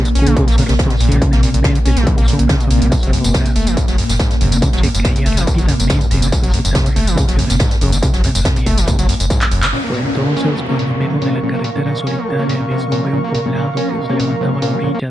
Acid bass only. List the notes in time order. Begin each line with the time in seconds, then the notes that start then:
0.05 F3
0.15 C#4
0.26 A3
0.37 A#2
0.48 A#3
0.58 A#2
0.69 A#2
0.79 C3
0.90 A#2
1.00 A#2
1.11 A3
1.22 A#2
1.33 A#3
1.43 A#2
1.54 A#2
1.64 A#2
1.75 F3
1.85 C#4
1.97 A3
2.07 A#2
2.18 A#3
2.28 A#2
2.39 A#2
2.49 C3
2.60 A#2
2.71 A#2
2.82 A3
2.92 F#2
3.03 F#3
3.13 F#2
3.24 F#2
3.34 F#2
3.46 C#3
3.56 A3
3.67 E3
3.77 F#2
3.88 F#3
3.98 F#2
4.09 F#2
4.19 G#2
4.31 F#2
4.41 F#2
4.52 E3
4.62 F#2
4.73 F#3
4.83 F#2
4.95 F#2
5.05 F#2
5.16 C#3
5.26 A3
5.37 E3
5.47 F#2
5.58 F#3
5.68 F#2
5.80 F#2
5.90 G#2
6.01 F#2
6.11 F#2
6.22 E3
6.32 F#2
6.43 F#3
6.54 F#2
6.65 F#2
6.75 F#2
6.86 C#3
6.96 A3
7.07 E3
7.17 F#2
7.29 F#3
7.39 F#2
7.50 F#2
7.60 G#2
7.71 F#2
7.81 F#2
7.92 E3
8.02 F#2
8.14 F#3
8.24 F#2
8.35 F#2
8.45 F#2
8.56 C#3
8.66 A3
8.78 E3
8.88 F#2
8.99 F#3
9.09 F#2
9.20 F#2
9.30 G#2
9.41 F#2
9.51 F#2
9.63 E3
9.73 A#2
9.84 A#3
9.94 A#2
10.05 A#2
10.15 A#2
10.27 F3
10.37 C#4
10.48 A3
10.58 A#2
10.69 A#3
10.79 A#2
10.90 A#2
11.00 C3
11.12 A#2
11.22 A#2
11.33 A3
11.43 A#2
11.54 A#3
11.64 A#2
11.75 A#2
11.86 A#2
11.97 F3
12.07 C#4
12.18 A3
12.28 A#2
12.39 A#3
12.49 A#2
12.60 A#2
12.71 C3
12.82 A#2
12.92 A#2
13.03 A3
13.13 A#2
13.24 A#3
13.34 A#2
13.46 A#2
13.56 A#2
13.67 F3
13.77 C#4
13.88 A3
13.98 A#2
14.09 A#3
14.19 A#2
14.31 A#2
14.41 C3
14.52 A#2
14.62 A#2
14.73 A3
14.83 A#2
14.95 A#3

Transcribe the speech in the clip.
oscuros se retorcían en mi mente como sombras amenazadoras. La noche caía rápidamente y necesitaba refugio de mis propios pensamientos. Fue entonces cuando en medio de la carretera solitaria vislumbré un poblado que se levantaba a la orilla